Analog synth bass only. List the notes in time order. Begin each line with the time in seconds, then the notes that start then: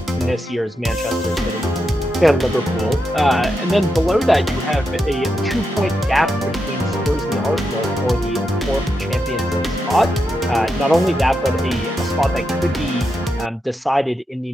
0.08 F2
0.21 F2
0.85 F1
1.11 F2
1.24 F2
1.37 F1
1.63 F2
1.76 F2
1.89 F1
2.14 F2
2.27 F2
2.40 F1
2.66 F2
2.79 F2
2.92 F1
3.18 F2
3.31 F2
3.44 F1
3.70 F2
3.83 F2
3.96 F1
4.21 F2
4.34 F2
4.47 F1
4.73 F2
4.86 F2
4.99 G1
5.25 G2
5.38 G2
5.51 G1
5.77 G2
5.90 G2
6.02 G1
6.28 G2
6.41 G2
6.54 G1
6.80 G2
6.93 G2
7.06 G1
7.32 G2
7.45 G2
7.58 G1
7.84 G2
7.97 G2
8.09 G1
8.35 G2
8.48 G2
8.61 G1
8.87 G2
9.00 G2
9.13 F1
9.39 F2
9.52 F2
9.65 F1
9.90 F2
10.03 F2
10.16 F1
10.42 F2
10.55 F2
10.68 F1
10.94 F2
11.07 F2
11.20 F1
11.46 F2
11.59 F2
11.72 F1
11.97 F2
12.10 F2
12.23 F1
12.49 F2
12.62 F2
12.75 F1
13.01 F2
13.14 F2
13.27 A#1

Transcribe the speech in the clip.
in this year's Manchester City and Liverpool. Uh, and then below that, you have a two point gap between Spurs and Arsenal for the fourth Champions League spot. Uh, not only that, but a, a spot that could be um, decided in the